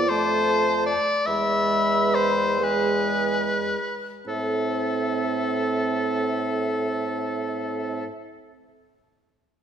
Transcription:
Already playing: bassoon F2, clarinet F4, oboe D5, flute D6
0.09 french horn A3, clarinet A4, oboe C5, flute A5
0.86 oboe D5
1.26 bassoon E2, french horn G#3, clarinet B4, oboe E5, flute B5
2.15 oboe C5
2.61 french horn G#3, clarinet G#4, oboe B4, flute G#5
4.26 bassoon A2, french horn C4, clarinet A4, oboe A4, flute E5

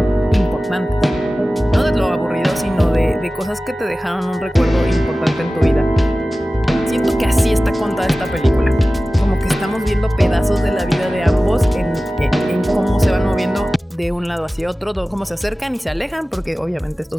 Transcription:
Already playing: sub bass G1, grand piano B2 F#3 G#3 A#3 D#4, tonewheel organ G#4 F#5 A#5 B5
0.32 kick, closed hi-hat
0.88 sub bass G#1
1.01 grand piano B2 F#3 G#3 A#3 D#4, cross-stick, snare, closed hi-hat
1.38 grand piano B2 F#3 G#3 A#3 D#4
1.59 sub bass A1
1.72 sub bass G#1, grand piano B2 F#3 G#3 A#3 D#4, kick, closed hi-hat
2.45 cross-stick, snare, closed hi-hat
2.65 sub bass A1
2.78 sub bass A1, grand piano B2 F#3 G#3 A#3 D#4, kick, closed hi-hat
4.55 sub bass A1, grand piano C3 G3 A3 B3 E4, tonewheel organ A4 G5 C6, kick, closed hi-hat, crash
4.91 shaker
5.27 cross-stick, snare, closed hi-hat
5.61 sub bass G1, grand piano C3 G3 A3 B3 E4, kick, shaker
5.96 kick, closed hi-hat
6.31 shaker
6.53 sub bass A1
6.68 grand piano C3 G3 A3 B3 E4, cross-stick, snare, closed hi-hat
7.03 grand piano C3 G3 A3 B3 E4, shaker
7.24 sub bass A#1
7.36 sub bass A1, grand piano C3 G3 A3 B3 E4, kick, closed hi-hat
7.74 shaker
8.09 cross-stick, snare, closed hi-hat
8.30 sub bass C2
8.43 sub bass C2, grand piano C3 G3 A3 B3 E4, kick, shaker
8.79 kick, closed hi-hat
9.14 sub bass G1, kick, snare, shaker
9.50 cross-stick, snare, closed hi-hat
9.85 sub bass A1, shaker
10.20 sub bass G#1, grand piano B2 F#3 G#3 A#3 D#4, tonewheel organ G#4 F#5 A#5, kick, closed hi-hat
10.56 shaker
10.92 cross-stick, snare, closed hi-hat
11.25 sub bass G1, grand piano B2 F#3 G#3 A#3 D#4, kick, shaker
11.61 kick, closed hi-hat
11.96 shaker
12.18 sub bass G#1
12.31 grand piano B2 F#3 G#3 A#3 D#4, cross-stick, snare, closed hi-hat
12.67 grand piano B2 F#3 G#3 A#3 D#4, shaker
12.88 sub bass A1
13.02 sub bass G#1, grand piano B2 F#3 G#3 A#3 D#4, kick, closed hi-hat
13.38 shaker

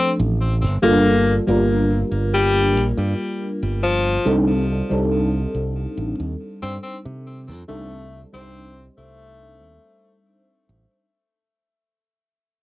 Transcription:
Already playing: fm electric piano F3 A3 C4 D4 A4, alto saxophone C4
0.20 fingered electric bass A1
0.63 fingered electric bass G1
0.82 fingered electric bass G1, fm electric piano G3 A#3 D4 F4 A4, alto saxophone A#3
1.47 fingered electric bass G1, fm electric piano G3 A#3 D4 F4 A#4
2.12 fingered electric bass G1
2.34 alto saxophone G3
2.77 fingered electric bass A#1
2.97 fingered electric bass G2
3.63 fingered electric bass G1
3.83 alto saxophone F3
4.25 fingered electric bass C2, fm electric piano G3 C4 D4 D#4 A4
4.89 fingered electric bass C2, fm electric piano G3 C4 D4 D#4 A4
5.55 fingered electric bass C2
5.97 fingered electric bass A1
6.20 fingered electric bass D#2
6.63 fingered electric bass G2, alto saxophone C4
6.83 alto saxophone C4
7.05 fingered electric bass C3
7.48 fingered electric bass F2
7.68 fingered electric bass C2, fm electric piano G3 C4 D4 D#4 A4, alto saxophone A3
8.32 fingered electric bass C2, fm electric piano G3 C4 D4 D#4 C5, alto saxophone C4
8.97 fingered electric bass C2, alto saxophone A3
9.63 fingered electric bass D#2
10.69 fingered electric bass A1

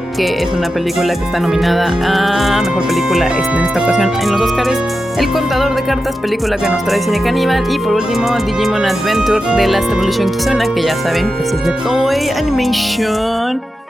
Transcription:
Already playing: harpsichord C3 C4 F4 G4, cello C3, viola F4
0.03 recorder A#4
0.43 harpsichord C4 E4 G4, recorder C5
0.48 viola E4
0.91 cello F3, harpsichord F3 C4 F4 G#4, recorder G#5
0.95 viola F5
1.20 viola C5
1.44 viola G#4
1.66 viola A#4
1.85 harpsichord C4 F4 G#4
1.90 viola G#4, recorder G#5
2.33 cello C3, harpsichord C3 C4 E4 G4, recorder C6
2.37 viola C5
2.80 harpsichord C4 E4 G4, viola C5, recorder C6
3.28 harpsichord C4 E4 G4, viola E5, recorder C6
3.75 cello A#2, harpsichord A#2 C#4 F4 A#4, viola F5, recorder D6
3.81 recorder C#6
4.13 viola G5
4.23 viola D#5
4.68 harpsichord C#4 F4 A#4, viola C#5, recorder C#6
5.16 cello C3, harpsichord C3 C4 E4 G4, viola C5
5.20 recorder C6
6.58 harpsichord F3 C4 F4 G#4, viola F5, recorder C#6
6.62 cello F3, recorder C6
6.85 viola C5
7.08 viola G#4
7.33 viola A#4
7.55 viola G#4, recorder C6
7.80 viola A#4
7.99 cello C3, harpsichord C3 C4 D#4 G4, viola C5
8.04 recorder D#6 E6
8.50 viola C5, recorder D#6
8.74 viola C#5
8.94 harpsichord C4 D#4 G4, viola D#5, recorder D#6
9.41 cello A#2, harpsichord C#4 F4 A#4, viola F5
9.45 harpsichord A#2, recorder C#6
9.68 viola C5
10.16 viola A#4
10.39 viola C#5, recorder C#6
10.63 viola A#4
10.82 cello C3, harpsichord C4 F4 G4
10.86 harpsichord C3, viola C5, recorder F6
11.10 viola G#4
11.34 viola A#4
11.58 viola C#5
11.77 harpsichord C4 E4 G4, viola C5, recorder E6
12.25 cello G#2, harpsichord G#2 C4 D#4 G#4, recorder D#5
12.29 viola C5
12.51 recorder G5
12.76 recorder F5

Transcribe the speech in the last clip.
que es una película que está nominada a Mejor Película en esta ocasión en los Oscars. El Contador de Cartas, película que nos trae Cine Caníbal. Y por último, Digimon Adventure de Last Evolution Kizuna, que ya saben, pues es de Toy Animation.